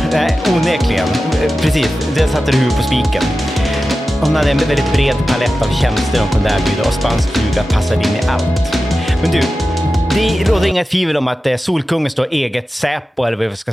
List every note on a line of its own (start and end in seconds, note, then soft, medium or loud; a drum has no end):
0.00 0.19 D#2 medium
0.00 2.16 F#3 medium
0.00 0.79 C#4 medium
0.00 4.90 C#4 medium
0.00 0.80 D#4 medium
0.00 2.16 D#4 medium
0.00 0.81 F#4 medium
0.00 0.82 A#4 medium
0.00 2.16 A#4 medium
0.00 0.79 C#5 medium
0.00 0.11 F#5 loud
0.00 snare soft
0.11 0.47 F#5 loud
0.11 closed hi-hat medium
0.20 0.28 D#2 medium
0.29 kick loud
0.29 closed hi-hat medium
0.38 snare medium
0.46 0.62 A#1 medium
0.46 0.82 G#5 loud
0.46 snare loud
0.46 closed hi-hat medium
0.55 snare medium
0.63 0.71 D#2 loud
0.63 snare medium
0.63 closed hi-hat medium
0.63 open hi-hat medium
0.72 snare soft
0.79 1.05 D#2 loud
0.79 1.29 C#4 medium
0.79 1.30 D#4 medium
0.79 1.31 F#4 medium
0.79 1.31 A#4 medium
0.79 0.97 F#5 loud
0.79 kick loud
0.79 closed hi-hat medium
0.89 snare soft
0.98 1.33 F#5 medium
0.98 snare loud
0.98 closed hi-hat medium
1.07 1.14 D#2 medium
1.07 snare loud
1.07 closed hi-hat medium
1.15 snare loud
1.15 closed hi-hat medium
1.24 snare soft
1.31 1.57 D#2 medium
1.31 2.16 C#4 medium
1.31 2.15 D#4 medium
1.31 2.17 F#4 medium
1.31 1.50 C#5 medium
1.31 2.17 C#5 medium
1.31 kick medium
1.31 snare loud
1.31 closed hi-hat medium
1.31 open hi-hat medium
1.41 snare soft
1.49 1.82 D#5 medium
1.49 snare soft
1.49 closed hi-hat medium
1.58 1.66 D#2 medium
1.58 snare loud
1.58 closed hi-hat medium
1.67 kick loud
1.67 snare medium
1.67 closed hi-hat medium
1.76 snare soft
1.76 closed hi-hat medium
1.84 1.99 A#1 medium
1.84 snare loud
1.84 closed hi-hat medium
1.93 snare medium
2.01 2.09 D#2 loud
2.01 snare soft
2.01 closed hi-hat medium
2.01 open hi-hat medium
2.10 snare soft
2.17 2.43 C#2 loud
2.17 10.25 C#3 medium
2.17 4.91 B3 medium
2.17 2.67 D#4 medium
2.17 2.68 E4 medium
2.17 4.91 G#4 medium
2.17 2.68 G#4 medium
2.17 2.69 B4 medium
2.17 kick loud
2.17 closed hi-hat medium
2.27 snare medium
2.36 closed hi-hat medium
2.45 2.52 C#2 loud
2.53 2.69 G#5 medium
2.53 snare loud
2.53 closed hi-hat medium
2.62 snare medium
2.68 2.95 C#2 medium
2.68 3.53 D#4 medium
2.68 3.54 E4 medium
2.68 3.55 G#4 medium
2.68 3.55 C#5 medium
2.68 3.23 G#5 loud
2.68 kick medium
2.68 closed hi-hat medium
2.68 open hi-hat medium
2.79 snare soft
2.87 closed hi-hat medium
2.96 3.04 C#2 medium
3.05 kick loud
3.05 closed hi-hat medium
3.13 snare medium
3.22 3.37 G#1 medium
3.22 3.57 F#5 loud
3.22 snare loud
3.22 closed hi-hat medium
3.31 snare medium
3.39 3.47 C#2 loud
3.39 snare loud
3.39 closed hi-hat medium
3.39 open hi-hat medium
3.48 snare loud
3.48 closed hi-hat medium
3.55 3.81 C#2 loud
3.55 4.05 C#4 medium
3.55 4.06 E4 medium
3.55 4.06 G#4 medium
3.55 4.07 B4 medium
3.55 4.56 E5 medium
3.55 kick loud
3.55 snare loud
3.55 closed hi-hat medium
3.55 closed hi-hat loud
3.65 snare loud
3.65 closed hi-hat medium
3.65 closed hi-hat soft
3.73 snare loud
3.73 closed hi-hat medium
3.82 3.90 C#2 medium
3.82 snare loud
3.82 closed hi-hat medium
3.91 snare loud
3.91 closed hi-hat loud
3.91 closed hi-hat medium
4.00 snare soft
4.07 4.33 C#2 loud
4.07 4.41 C#4 medium
4.07 4.41 E4 medium
4.07 4.41 G#4 medium
4.07 4.41 C#5 medium
4.07 kick medium
4.07 closed hi-hat medium
4.07 open hi-hat medium
4.25 closed hi-hat loud
4.25 closed hi-hat medium
4.34 4.61 C#2 medium
4.34 snare medium
4.42 4.66 D#4 medium
4.42 4.66 E4 medium
4.42 4.67 G#4 medium
4.42 4.67 B4 medium
4.42 kick loud
4.42 snare loud
4.42 closed hi-hat medium
4.52 snare medium
4.60 4.79 G#1 medium
4.60 snare loud
4.60 closed hi-hat loud
4.68 4.92 D#4 medium
4.68 4.92 E4 medium
4.68 4.92 G#4 medium
4.68 4.93 A#4 medium
4.77 4.93 B1 medium
4.77 5.09 G#5 loud
4.77 snare loud
4.77 closed hi-hat medium
4.77 open hi-hat medium
4.86 snare loud
4.86 closed hi-hat medium
4.93 5.19 F#1 loud
4.93 5.43 B3 medium
4.93 7.67 B3 medium
4.93 5.44 C#4 medium
4.93 5.44 E4 medium
4.93 7.67 F#4 medium
4.93 7.67 G#4 medium
4.93 5.45 G#4 medium
4.93 kick loud
4.93 closed hi-hat loud
4.93 closed hi-hat medium
5.03 snare medium
5.12 5.47 B5 loud
5.12 closed hi-hat medium
5.20 5.28 F#1 medium
5.20 high conga medium
5.29 snare loud
5.29 closed hi-hat loud
5.29 closed hi-hat medium
5.38 snare medium
5.44 5.71 F#1 medium
5.44 6.29 B3 medium
5.44 6.30 C#4 medium
5.44 6.31 E4 medium
5.44 6.31 A#4 medium
5.44 5.75 A#5 loud
5.44 kick medium
5.44 closed hi-hat medium
5.44 open hi-hat medium
5.55 snare soft
5.63 closed hi-hat loud
5.63 closed hi-hat medium
5.72 5.80 F#1 medium
5.72 5.80 G#5 medium
5.72 high conga medium
5.80 6.13 F#5 loud
5.80 kick loud
5.80 closed hi-hat medium
5.89 snare medium
5.98 6.13 C#2 medium
5.98 snare loud
5.98 closed hi-hat medium
6.07 snare medium
6.15 6.23 F#1 loud
6.15 7.14 G#5 medium
6.15 snare medium
6.15 closed hi-hat medium
6.15 open hi-hat medium
6.15 high conga medium
6.24 snare soft
6.31 6.57 F#1 medium
6.31 6.81 B3 medium
6.31 6.82 C#4 medium
6.31 6.82 E4 medium
6.31 6.83 G#4 medium
6.31 kick loud
6.31 closed hi-hat medium
6.41 snare soft
6.49 snare loud
6.49 closed hi-hat medium
6.58 6.66 F#1 medium
6.58 snare loud
6.58 closed hi-hat medium
6.58 high conga medium
6.67 snare loud
6.67 closed hi-hat medium
6.67 closed hi-hat loud
6.76 snare soft
6.82 7.09 F#1 medium
6.82 7.67 B3 medium
6.82 7.68 C#4 medium
6.82 7.68 E4 medium
6.82 7.69 A#4 medium
6.82 kick medium
6.82 snare loud
6.82 closed hi-hat medium
6.82 open hi-hat medium
6.93 snare medium
7.01 snare soft
7.01 closed hi-hat loud
7.01 closed hi-hat medium
7.10 7.18 F#1 medium
7.10 snare loud
7.10 closed hi-hat medium
7.10 high conga medium
7.18 kick loud
7.18 snare medium
7.18 closed hi-hat medium
7.27 snare soft
7.27 closed hi-hat medium
7.36 7.51 C#2 medium
7.36 snare loud
7.36 closed hi-hat medium
7.36 closed hi-hat loud
7.45 snare medium
7.53 7.61 F#1 loud
7.53 snare soft
7.53 closed hi-hat medium
7.53 open hi-hat medium
7.53 high conga medium
7.62 snare soft
7.69 7.95 E2 loud
7.69 10.72 D#3 medium
7.69 8.19 B3 medium
7.69 10.26 B3 medium
7.69 8.20 D#4 medium
7.69 8.20 F#4 medium
7.69 10.26 G#4 medium
7.69 8.21 G#4 medium
7.69 8.41 D#5 medium
7.69 kick loud
7.69 closed hi-hat medium
7.79 snare medium
7.87 closed hi-hat medium
7.96 8.04 E2 medium
7.96 high conga medium
8.05 snare loud
8.05 closed hi-hat medium
8.14 snare medium
8.20 8.47 E2 loud
8.20 9.06 D#3 medium
8.20 9.05 B3 medium
8.20 9.06 F#4 medium
8.20 9.07 B4 medium
8.20 kick medium
8.20 closed hi-hat medium
8.20 open hi-hat medium
8.31 snare soft
8.39 8.92 E5 loud
8.39 closed hi-hat medium
8.47 8.55 E2 medium
8.47 high conga medium
8.56 kick loud
8.56 closed hi-hat medium
8.65 snare medium
8.73 8.89 B1 medium
8.73 snare loud
8.73 closed hi-hat loud
8.73 closed hi-hat medium
8.83 snare medium
8.91 8.99 E2 loud
8.91 9.26 F#5 medium
8.91 snare medium
8.91 closed hi-hat medium
8.91 open hi-hat medium
8.91 high conga medium
9.00 snare soft
9.06 9.33 E2 loud
9.06 9.57 B3 medium
9.06 9.58 D#4 medium
9.06 9.58 F#4 medium
9.06 9.59 G#4 medium
9.06 kick loud
9.06 closed hi-hat medium
9.17 snare soft
9.17 closed hi-hat soft
9.25 9.43 E5 medium
9.25 closed hi-hat medium
9.34 9.42 E2 medium
9.34 high conga loud
9.42 9.76 G#5 loud
9.42 snare loud
9.42 closed hi-hat medium
9.52 snare soft
9.58 9.85 E2 medium
9.58 10.27 B3 medium
9.58 10.28 D#4 medium
9.58 10.28 F#4 medium
9.58 10.29 B4 medium
9.58 kick medium
9.58 closed hi-hat medium
9.58 open hi-hat medium
9.69 snare soft
9.77 10.25 G#5 loud
9.77 closed hi-hat medium
9.86 10.13 E2 medium
9.86 high conga medium
9.94 kick loud
9.94 closed hi-hat medium
10.11 10.30 B1 medium
10.11 snare loud
10.11 closed hi-hat medium
10.21 snare soft
10.29 10.44 D#2 medium
10.29 10.72 F#3 medium
10.29 10.72 C#4 medium
10.29 10.72 A#4 medium
10.29 closed hi-hat medium
10.29 open hi-hat medium
10.29 high conga loud
10.38 snare soft
10.44 10.71 D#2 medium
10.44 10.72 C#4 medium
10.44 10.72 D#4 medium
10.44 10.72 F#4 medium
10.44 10.72 A#4 medium
10.44 10.72 D#5 loud
10.44 kick loud
10.44 closed hi-hat medium
10.55 snare medium
10.63 closed hi-hat medium